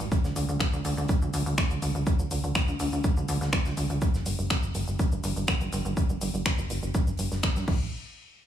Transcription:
0.00 closed hi-hat, shaker
0.12 kick, closed hi-hat, shaker
0.24 analog synth bass D2, snare, shaker
0.36 analog synth bass D2, closed hi-hat, open hi-hat, shaker
0.49 analog synth bass D2, shaker
0.60 finger snap, kick, snare, closed hi-hat, shaker
0.73 analog synth bass D2, shaker
0.85 analog synth bass D2, closed hi-hat, open hi-hat, shaker
0.97 analog synth bass D2, shaker
1.08 kick, closed hi-hat, shaker
1.22 analog synth bass D2, shaker
1.34 analog synth bass D2, closed hi-hat, open hi-hat, shaker
1.46 analog synth bass D2, closed hi-hat, shaker
1.58 finger snap, kick, snare, closed hi-hat, shaker
1.71 analog synth bass D2, closed hi-hat, shaker
1.82 analog synth bass D2, closed hi-hat, open hi-hat, shaker
1.95 analog synth bass D2, shaker
2.06 kick, closed hi-hat, shaker
2.19 analog synth bass D2, shaker
2.31 analog synth bass D2, open hi-hat, shaker
2.44 analog synth bass D2, closed hi-hat, shaker
2.55 finger snap, kick, snare, closed hi-hat, shaker
2.68 analog synth bass D2, shaker
2.79 analog synth bass D2, closed hi-hat, open hi-hat, shaker
2.92 analog synth bass D2, shaker
3.04 kick, closed hi-hat, shaker
3.17 analog synth bass D2, shaker
3.28 analog synth bass D2, closed hi-hat, open hi-hat, shaker
3.41 analog synth bass D2, snare, shaker
3.52 finger snap, kick, snare, closed hi-hat, shaker
3.65 analog synth bass D2, snare, shaker
3.77 analog synth bass D2, closed hi-hat, open hi-hat, shaker
3.90 analog synth bass D2, closed hi-hat, shaker
4.02 kick, closed hi-hat, shaker
4.14 analog synth bass G1, snare, shaker
4.26 analog synth bass G1, closed hi-hat, open hi-hat, shaker
4.39 analog synth bass G1, shaker
4.50 finger snap, kick, snare, closed hi-hat, shaker
4.63 analog synth bass G1, shaker
4.74 analog synth bass G1, closed hi-hat, open hi-hat, shaker
4.88 analog synth bass G1, shaker
4.99 kick, closed hi-hat, shaker
5.12 analog synth bass G1, shaker
5.24 analog synth bass G1, closed hi-hat, open hi-hat, shaker
5.36 analog synth bass G1, closed hi-hat, shaker
5.47 finger snap, kick, snare, closed hi-hat, shaker
5.61 analog synth bass G1, closed hi-hat, shaker
5.73 analog synth bass G1, closed hi-hat, open hi-hat, shaker
5.85 analog synth bass G1, shaker
5.97 kick, closed hi-hat, shaker
6.10 analog synth bass G1, shaker
6.21 analog synth bass G1, open hi-hat, shaker
6.34 analog synth bass G1, closed hi-hat, shaker
6.46 finger snap, kick, snare, closed hi-hat, shaker
6.58 analog synth bass G1, shaker
6.70 analog synth bass G1, closed hi-hat, open hi-hat, shaker
6.83 analog synth bass G1, shaker
6.94 kick, closed hi-hat, shaker
7.07 analog synth bass G1, shaker
7.17 analog synth bass G1, closed hi-hat, open hi-hat, shaker
7.32 analog synth bass G1, snare, shaker
7.43 finger snap, kick, snare, closed hi-hat, shaker
7.56 analog synth bass G2, snare, shaker
7.68 analog synth bass A1, kick, crash

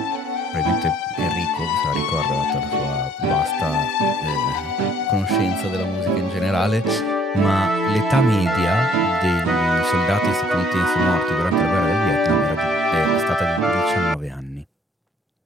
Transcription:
Already playing: string section B3 C#4 A4, violin section A5
0.14 violin section F#5
0.40 violin section G5
0.65 nylon-string guitar A2 E3 B3 C#4 E4, string section B3 C#4 A4
1.16 nylon-string guitar D3 A3 D4 F#4, string section A3 D4 F#4, violin section A5
1.58 violin section B5
1.94 nylon-string guitar D3 A3 D4 F#4, string section A3 D4 F#4, violin section C#6
2.21 violin section A5
2.48 violin section F#5
2.71 nylon-string guitar D3 A3 D4 F#4, string section A3 D4 F#4
3.23 nylon-string guitar G2 B2 D3 G3 B3 G4, string section B3 D4 G4, violin section G5
3.52 violin section A5
3.99 nylon-string guitar G2 B2 D3 G3 B3 G4, string section B3 D4 G4
4.30 violin section B5
4.54 violin section F#5
4.78 nylon-string guitar G2 B2 D3 G3 B3 G4, string section B3 D4 G4
5.29 nylon-string guitar A2 E3 G3 C#4 E4, string section A3 C#4 G4, violin section G5
5.56 violin section E5
5.81 violin section D5
6.06 nylon-string guitar A2 E3 G3 C#4 E4, string section A3 C#4 G4, violin section C#5
6.60 hollow-body jazz guitar B4
6.84 nylon-string guitar A2 E3 G3 C#4 E4, string section A3 C#4 G4, violin section D4, bandoneon G4, hollow-body jazz guitar A4
6.88 bandoneon D5
7.36 nylon-string guitar D3 F3 A3 D4 E4, string section F3 D4 E4
7.40 violin section E4, bandoneon A4 E5
8.14 nylon-string guitar D3 F3 A3 D4 E4, string section E3 F3 D4
8.45 violin section A4, bandoneon E5 F5 A5
8.92 nylon-string guitar D3 F3 A3 D4 E4, string section F3 D4 E4
9.44 nylon-string guitar B2 F#3 B3 D#4 F#4, string section B3 D#4 F#4, violin section F#4, bandoneon B4 D#5
9.49 bandoneon F#5
10.21 nylon-string guitar B2 F#3 B3 D#4 F#4, string section B3 D#4 F#4
10.49 violin section D#4, bandoneon F#4 B4 D#5
10.99 nylon-string guitar B2 F#3 B3 D#4 F#4, string section B3 D#4 F#4
11.50 string section A#2 D4 E4 G4, nylon-string guitar A#2 D3 G3 D4 E4, violin section D4, bandoneon G4 D5
12.28 string section A#2 D4 E4 G4, nylon-string guitar A#2 D3 G3 D4 E4
12.57 violin section G4, bandoneon D5 E5 G5
13.04 nylon-string guitar A#2 D3 G3 D4 E4, string section A#2 D4 E4 G4
13.57 nylon-string guitar A2 D3 A3 D4 F4, string section A3 D4 F4 A4
13.61 violin section F4, bandoneon A4 D5 F5

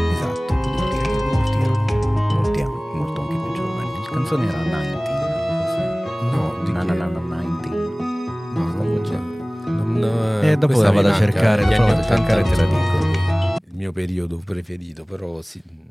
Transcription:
Already playing: sub bass E2, violin D#5, glockenspiel B5
0.09 steel-string acoustic guitar B2
0.22 steel-string acoustic guitar B3, violin B4, glockenspiel C#6, cabasa
0.36 closed hi-hat, cabasa
0.50 sub bass G#1, steel-string acoustic guitar C3, violin C5, glockenspiel G#5, kick, cabasa
0.64 closed hi-hat, claves
0.68 claves
0.73 claves
0.77 steel-string acoustic guitar F#3, glockenspiel C6, cabasa, claves
0.82 claves
0.87 claves
0.91 sub bass G#1, steel-string acoustic guitar C3, closed hi-hat, cabasa
0.96 closed hi-hat
1.00 closed hi-hat
1.05 steel-string acoustic guitar G#3, glockenspiel A#5, finger snap, closed hi-hat, cabasa
1.10 closed hi-hat
1.14 closed hi-hat
1.19 steel-string acoustic guitar C3, closed hi-hat
1.33 sub bass G#2, steel-string acoustic guitar C4, glockenspiel A#5, kick, cabasa
1.47 closed hi-hat, cabasa, claves
1.61 steel-string acoustic guitar C3, glockenspiel C6, cabasa
1.75 closed hi-hat
1.89 steel-string acoustic guitar G#3, glockenspiel G#5, finger snap, kick, cabasa
2.02 steel-string acoustic guitar C3, kick, closed hi-hat, cabasa
2.16 steel-string acoustic guitar D#4, glockenspiel C6, cabasa
2.30 steel-string acoustic guitar D#3, closed hi-hat, claves
2.44 sub bass F#1, steel-string acoustic guitar G#3, glockenspiel A#5, cabasa
2.58 sub bass G#1, closed hi-hat, cabasa
2.72 steel-string acoustic guitar A#2, violin C#5, synth texture D#6
3.00 steel-string acoustic guitar D#3
3.14 steel-string acoustic guitar A#2
3.28 steel-string acoustic guitar E3
3.42 steel-string acoustic guitar A#2
3.55 steel-string acoustic guitar F#3
3.83 steel-string acoustic guitar A#2
4.11 steel-string acoustic guitar D#3
4.25 steel-string acoustic guitar A#2
4.37 steel-string acoustic guitar E3, violin D#5
4.52 steel-string acoustic guitar A#2
4.66 steel-string acoustic guitar F#3
4.93 steel-string acoustic guitar A#2, violin E5
5.22 steel-string acoustic guitar D#3
5.35 steel-string acoustic guitar A#2
5.49 steel-string acoustic guitar E3
5.63 steel-string acoustic guitar A#2
5.77 steel-string acoustic guitar F#3
6.05 steel-string acoustic guitar A#2, violin C#5
6.33 steel-string acoustic guitar D#3
6.47 steel-string acoustic guitar A#2
6.60 steel-string acoustic guitar E3
6.74 steel-string acoustic guitar A#2
6.89 steel-string acoustic guitar F#3
7.17 steel-string acoustic guitar B2
7.44 steel-string acoustic guitar E3
7.59 steel-string acoustic guitar B2
7.72 steel-string acoustic guitar G#3
7.86 steel-string acoustic guitar B2
8.00 steel-string acoustic guitar B3
8.27 steel-string acoustic guitar B2
8.56 steel-string acoustic guitar E3
8.69 steel-string acoustic guitar B2
8.83 steel-string acoustic guitar G#3
8.98 steel-string acoustic guitar B2
9.11 steel-string acoustic guitar B3, cabasa
9.39 steel-string acoustic guitar B2
9.54 cabasa
9.67 steel-string acoustic guitar E3
9.81 steel-string acoustic guitar B2, cabasa
9.95 steel-string acoustic guitar G#3
10.09 steel-string acoustic guitar B2
10.23 steel-string acoustic guitar B3, cabasa
10.37 cabasa
10.51 steel-string acoustic guitar B2
10.78 steel-string acoustic guitar E3, cabasa
10.92 steel-string acoustic guitar D#3, cabasa
11.06 steel-string acoustic guitar D#3
11.19 steel-string acoustic guitar B2
11.33 steel-string acoustic guitar D#3
11.61 sub bass F#1, steel-string acoustic guitar A#2, violin F#5, glockenspiel C#6, synth texture D#6, kick, cabasa
11.75 closed hi-hat, claves
11.89 steel-string acoustic guitar D#3, violin E5, glockenspiel G#5, cabasa
12.03 steel-string acoustic guitar A#2, closed hi-hat, cabasa
12.17 steel-string acoustic guitar E3, glockenspiel C#6, finger snap
12.31 steel-string acoustic guitar A#2, closed hi-hat
12.44 sub bass F#2, steel-string acoustic guitar F#3, violin D#5, glockenspiel A#5, kick, cabasa
12.59 closed hi-hat, cabasa, claves
12.72 steel-string acoustic guitar A#2, violin D#5, glockenspiel A#5, cabasa
12.83 closed hi-hat, cabasa
12.92 cabasa
13.00 steel-string acoustic guitar D#3, violin D#5, glockenspiel C#6, cabasa
13.14 steel-string acoustic guitar A#2, finger snap, cabasa
13.28 steel-string acoustic guitar E3, violin E5, glockenspiel G#5, cabasa
13.42 steel-string acoustic guitar A#2, claves

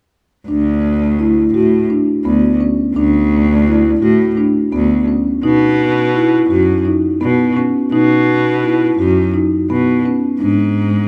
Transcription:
0.47 cello D2, marimba D4
1.19 marimba E4
1.54 cello A2, marimba F#4
1.90 marimba D4
2.24 cello D2, marimba B3
2.61 marimba C#4
2.95 cello D2, marimba D4
3.67 marimba E4
4.02 cello A2, marimba F#4
4.37 marimba D4
4.72 cello D2, marimba B3
5.08 marimba C#4
5.43 cello B2, marimba D#4
6.14 marimba E4
6.50 cello F#2, marimba F#4
6.85 marimba D#4
7.21 cello B2, marimba B3
7.57 marimba C#4
7.92 cello B2, marimba D#4
8.63 marimba E4
8.99 cello F#2, marimba F#4
9.34 marimba D#4
9.69 cello B2, marimba B3
10.05 marimba C#4
10.40 cello G#2, marimba D4

